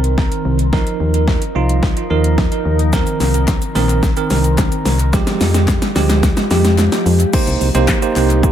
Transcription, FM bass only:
Already playing: C2
0.45 C2
1.00 D#2
1.55 C2
2.10 D#2
2.65 D#2
3.20 C2
3.76 A#1
4.31 C2
4.86 C2
5.41 F2
5.96 D2
6.51 F2
7.06 F2
7.47 C2
7.61 C2
7.75 C2
8.16 C2

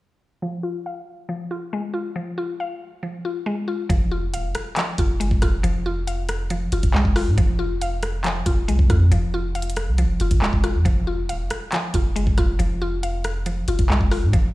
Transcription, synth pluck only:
0.42 F3
0.63 F4
0.86 F5
1.29 F3
1.51 F4
1.73 G#3
1.94 F4
2.16 F3
2.38 F4
2.60 F5
3.03 F3
3.25 F4
3.46 G#3
3.68 F4
3.89 F3
4.11 F4
4.34 F5
4.77 F3
4.99 F4
5.20 G#3
5.43 F4
5.63 F3
5.86 F4
6.07 F5
6.50 F3
6.73 F4
6.94 G#3
7.16 F4
7.38 F3
7.59 F4
7.82 F5
8.24 F3
8.46 F4
8.68 G#3
8.90 F4
9.12 F3
9.34 F4
9.55 F5
9.98 F3
10.21 F4
10.42 G#3
10.64 F4
10.85 F3
11.07 F4
11.29 F5
11.73 F3
11.95 F4
12.16 G#3
12.38 F4
12.59 F3
12.82 F4
13.03 F5
13.46 F3
13.68 F4
13.90 G#3
14.11 F4
14.33 F3

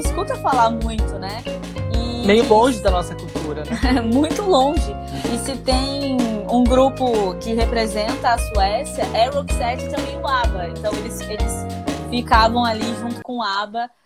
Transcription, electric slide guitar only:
0.05 D#5
0.59 C#5
1.47 C#5
1.76 C5
2.24 G#4
2.40 C#5
2.71 C5
2.89 B4
3.68 B4
3.85 A#4
4.32 C5
4.61 F5
5.74 D#5
6.03 C#5
6.66 D#5
7.14 C5
7.62 C#5
8.08 C5
8.38 D#5
9.49 D#5
9.79 C#5
10.43 B4
11.21 D#5
11.38 F5

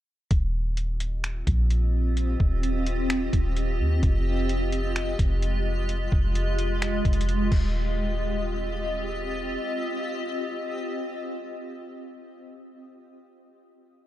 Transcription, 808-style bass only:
0.31 D#1
1.47 A#1
2.40 D#1
3.33 D#1
3.80 D#2
4.03 F1
5.19 F1
6.12 F1
7.05 F1
7.52 D#1

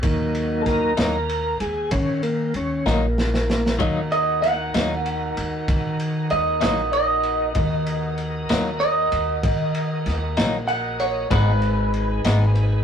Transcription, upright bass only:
0.03 D#2
0.98 D#2
1.60 D#2
1.92 D#3
2.55 D#2
2.86 A#1
3.80 D#2
4.75 D#2
5.37 D#2
5.68 D#3
6.32 D#2
6.63 A#1
7.56 D#2
8.50 D#2
9.12 D#2
9.43 D#3
10.06 D#2
10.38 A#1
11.31 G#1
12.25 G#1

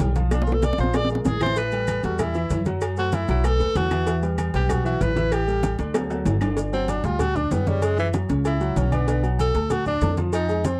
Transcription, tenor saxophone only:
0.33 D4
0.44 F4
0.54 A4
0.65 D5
0.80 C5
0.96 D5
1.12 F4
1.27 G#4
1.43 C5
1.58 B4
2.04 F#4
2.20 E4
2.99 F#4
3.15 E4
3.30 E4
3.46 A4
3.77 F#4
4.55 G4
4.71 F#4
4.86 F#4
5.02 B4
5.33 G4
6.73 C4
6.89 D4
7.05 F4
7.21 F#4
7.36 D4
7.52 B3
7.68 G3
7.83 G#3
7.99 E3
8.47 E4
8.78 C#4
8.94 B3
9.40 A4
9.72 F#4
9.87 D4
10.34 D#4
10.66 C4

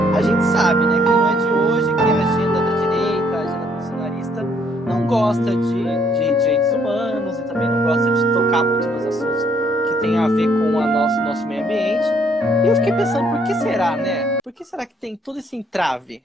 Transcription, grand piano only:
Already playing: F#1 F#2 D#3 C5 C6
0.23 A#3
0.64 D#4
1.06 A#3 A#4 A#5
1.54 D#3
1.98 F1 F2 A4 A5
2.49 C3
2.97 C4
3.44 F4
3.92 C4
4.40 C3
4.87 A#2
5.38 A#3
5.85 F4
6.28 C#4
6.71 C4
7.13 C#4
7.55 A#2
7.96 C4
8.38 F#4
8.79 D#4
9.20 C#4
9.61 D#4
10.01 A2
10.41 C4
10.80 F4
11.17 D#4
11.57 C#4
11.99 D#4
12.41 A#2
12.82 A#3
13.20 F4
13.60 C#4
13.99 C4

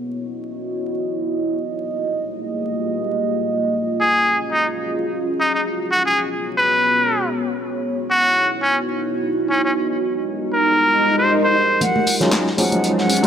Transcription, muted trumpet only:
4.01 G#4
4.52 D#4
5.40 D#4
5.54 D#4
5.92 F#4
6.06 G#4
6.57 B4
8.11 F#4
8.62 C#4
9.51 C#4
9.65 C#4
10.53 A#4
11.18 C5
11.44 C5

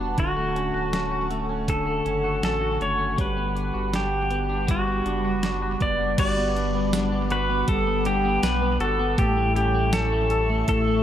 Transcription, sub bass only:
Already playing: E1
0.18 D1
0.74 D1
2.06 F#1
2.43 A1
2.81 F#1
3.18 G1
3.75 G1
5.06 F#1
5.81 F#1
6.18 G1
7.68 G1
8.43 B1
8.80 G1
9.18 A1
10.68 A1

